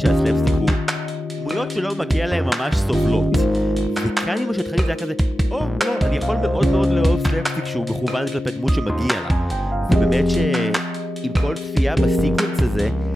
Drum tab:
HH |xxxxxxxxxxx-xxo-|xxxxxxxxxxx-xxx-|xxxxxxxxxxx-xxx-|xxxxxxxxxxx-xxx-|
CP |---xx-------x---|---xx-------x---|---xx-------x---|---xx-------x---|
SD |-------r----r---|-------r----r---|-------r----r---|-------r----r---|
BD |o-oo------o--o--|o------o-oo--o--|o-oo------o--o--|o------o-oo--o--|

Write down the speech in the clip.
שהסלפסטיק הוא דמויות שלא מגיע להם ממש סובלות. וכאן עם השטחנית זה היה כזה, או לא, אני יכול מאוד מאוד לאהוב סלפסטיק שהוא מכוון כלפי דמות שמגיע לה. ובאמת שעם כל צפייה בסיקוונס הזה,